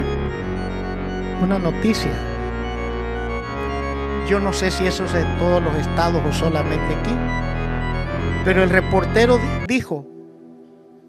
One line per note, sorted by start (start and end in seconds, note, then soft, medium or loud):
0.00 0.27 C#1 medium
0.00 0.27 C#2 medium
0.00 0.13 G#4 medium
0.00 0.14 G#5 medium
0.15 0.27 G#2 medium
0.28 1.81 F#1 medium
0.28 1.81 F#2 medium
0.28 0.40 A#4 medium
0.42 0.53 F#4 medium
0.55 0.67 F#5 loud
0.68 0.80 A#4 medium
0.82 0.93 F#4 medium
0.95 1.06 C#3 medium
1.08 1.19 F#5 medium
1.21 1.32 A#4 medium
1.33 1.45 F#4 medium
1.46 1.58 C#3 medium
1.59 1.71 F#5 medium
1.72 1.83 A#4 medium
1.84 3.37 A#1 medium
1.84 3.37 A#2 medium
1.84 1.96 C#5 medium
1.97 2.10 F#4 medium
2.11 2.23 F#5 loud
2.24 2.36 C#5 medium
2.36 2.48 F#4 medium
2.51 2.62 A#3 medium
2.63 2.75 F#5 medium
2.76 2.88 C#5 medium
2.88 3.00 F#4 medium
3.02 3.14 A#3 medium
3.14 3.26 F#5 medium
3.28 3.39 C#5 medium
3.41 4.92 C#2 medium
3.41 4.92 C#3 medium
3.41 3.53 C#5 medium
3.55 3.66 G#4 medium
3.68 3.79 F5 loud
3.81 3.93 C#5 medium
3.93 4.05 G#4 medium
4.07 4.18 G#3 medium
4.19 4.31 F5 medium
4.33 4.44 C#5 medium
4.45 4.57 G#4 medium
4.57 4.69 G#3 medium
4.70 4.82 F5 medium
4.83 4.93 C#5 medium
4.95 6.46 F1 loud
4.95 6.46 F2 medium
4.95 5.07 C#5 medium
5.08 5.20 G#4 medium
5.21 5.33 G#5 loud
5.34 5.46 C#5 medium
5.47 5.59 G#4 medium
5.59 5.71 F3 medium
5.73 5.85 G#5 medium
5.85 5.97 C#5 medium
5.99 6.10 G#4 medium
6.12 6.23 F3 loud
6.24 6.36 G#5 loud
6.38 6.49 C#5 medium
6.51 8.01 E1 loud
6.51 8.01 E2 loud
6.51 6.62 C#5 loud
6.64 6.75 G#4 medium
6.77 6.88 B5 loud
6.89 7.00 C#5 medium
7.02 7.13 G#4 loud
7.15 7.26 B2 medium
7.27 7.39 B5 medium
7.41 7.52 C#5 medium
7.54 7.65 G#4 medium
7.67 7.78 B2 loud
7.80 7.91 B5 medium
7.93 8.03 C#5 medium
8.05 9.55 F1 loud
8.05 9.55 F2 loud
8.05 8.16 D5 loud
8.18 8.29 G#4 medium
8.30 8.42 B5 loud
8.44 8.55 D5 medium
8.56 8.67 G#4 medium
8.69 8.80 F3 medium
8.81 8.93 B5 medium
8.94 9.06 D5 medium
9.07 9.19 G#4 medium
9.20 9.32 F3 medium
9.33 9.45 B5 medium
9.45 9.57 D5 medium
9.59 9.66 F#1 loud
9.59 9.66 F#2 loud
9.59 9.66 C#5 medium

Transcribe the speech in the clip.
una noticia. Yo no sé si eso es de todos los estados o solamente aquí. Pero el reportero dijo